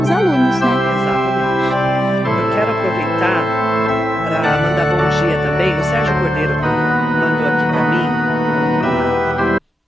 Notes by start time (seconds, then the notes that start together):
0.06 C2 C3 G5
0.13 F#5
0.19 G5
0.33 E4
0.61 C4 G4 C5 E5
0.89 G3
1.15 C4
1.43 E4
1.70 C4 D5
1.98 G3
2.25 A1 A2 E4 A4 C5
2.51 A3
2.79 C4
3.06 E3
3.34 C4
3.60 A3
3.88 C4 E5
4.16 E3
4.43 D1 D2 A4 D5 F#5
4.70 A3
4.98 F#3 F#4 A4 D5
5.26 A3
5.52 F#3
5.80 A3
6.07 F#3 C5
6.35 A3
6.62 D#1 D#2 D#4 F#4 B4
6.89 B3
7.17 A3
7.44 F#3
7.73 A3 D#4 F#4 B4
8.00 B3
8.28 A3
8.55 F#3
8.83 E1 E2 G4 B4 E5
9.11 B3
9.38 G3 E4 G4 C5